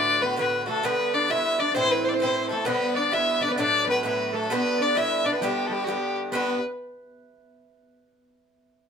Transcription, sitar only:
0.00 0.20 D4 loud
0.23 0.38 B3 medium
0.40 0.66 B3 medium
0.68 0.84 A3 medium
0.85 1.11 B3 medium
1.14 1.29 D4 loud
1.30 1.60 E4 loud
1.60 1.70 D4 medium
1.71 1.76 D4 medium
1.76 2.11 C4 medium
2.14 2.21 C4 medium
2.24 2.52 C4 medium
2.52 2.67 A3 medium
2.67 2.97 B3 medium
2.97 3.12 D4 medium
3.13 3.42 E4 medium
3.42 3.50 D4 medium
3.51 3.58 B3 medium
3.58 3.88 D4 medium
3.87 4.04 B3 medium
4.05 4.34 B3 medium
4.34 4.49 A3 medium
4.50 4.77 B3 medium
4.80 4.95 D4 medium
4.97 5.25 E4 medium
5.26 5.34 D4 medium
5.33 5.41 B3 medium
5.41 5.69 G3 medium
5.71 5.87 G3 medium
5.88 5.96 G3 medium
6.32 6.59 B3 medium

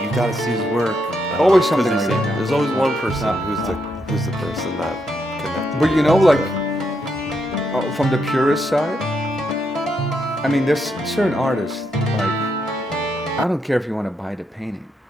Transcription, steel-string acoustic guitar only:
0.10 0.59 A#2 medium
0.58 0.99 A#3 medium
0.58 0.99 D4 soft
0.58 1.00 F4 medium
1.08 1.57 F2 medium
1.59 1.99 A#3 medium
1.59 1.99 D4 soft
1.59 1.99 F4 medium
2.09 2.58 A2 medium
2.57 2.98 A3 medium
2.57 2.98 C#4 soft
2.57 2.98 E4 medium
3.07 3.56 E2 medium
3.57 3.98 A3 medium
3.57 3.98 C#4 soft
3.57 3.98 E4 medium
4.08 4.56 A2 medium
4.56 4.96 A3 soft
4.56 4.96 C#4 soft
4.56 4.97 E4 medium
5.07 5.55 E2 medium
5.56 5.95 A3 medium
5.56 5.95 C#4 soft
5.56 5.96 E4 medium
6.05 6.53 G2 medium
6.53 6.93 G3 soft
6.53 6.93 A#3 soft
6.53 6.93 D4 medium
7.02 7.51 D3 medium
7.51 7.91 G3 medium
7.51 7.92 A#3 soft
7.51 7.92 D4 medium
8.01 8.49 D3 medium
8.50 8.90 A3 medium
8.50 8.90 D4 soft
8.50 8.90 F4 medium
9.00 9.47 A2 medium
9.49 9.88 A3 medium
9.49 9.88 D4 medium
9.49 9.88 F4 medium
9.97 10.45 A#2 medium
10.47 10.86 A#3 medium
10.47 10.86 D4 soft
10.47 10.87 F4 medium
10.95 11.43 F2 medium
11.43 11.83 A#3 medium
11.43 11.83 D4 soft
11.43 11.84 F4 medium
11.93 12.41 A2 medium
12.40 12.80 A3 soft
12.40 12.80 C#4 soft
12.40 12.81 E4 medium
12.90 13.37 E2 medium
13.37 13.44 A3 medium
13.37 13.44 C#4 soft
13.37 13.44 E4 medium

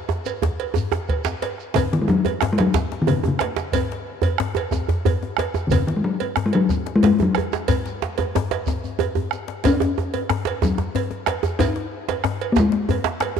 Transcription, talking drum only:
1.75 1.94 C#3 medium
1.93 2.03 D#3 medium
2.02 2.11 G#3 medium
2.10 2.54 F#3 loud
2.53 2.62 G#3 loud
2.60 3.03 F#3 loud
3.02 3.09 D#3 medium
3.09 3.18 C#3 medium
3.19 3.29 D#3 medium
3.28 3.63 C#3 medium
5.67 5.73 D#3 medium
5.72 5.89 C#3 medium
5.87 5.98 D#3 medium
5.96 6.06 G#3 medium
6.04 6.47 F#3 loud
6.46 6.57 G#3 loud
6.55 6.97 F#3 loud
6.96 7.03 G#3 loud
7.04 7.08 G#3 medium
7.13 7.24 G#3 medium
7.23 7.58 F#3 medium
9.67 10.66 C#4 loud
10.65 11.45 F#3 loud
11.59 12.47 D#4 loud
12.52 12.61 A#3 medium
12.60 13.40 G#3 loud

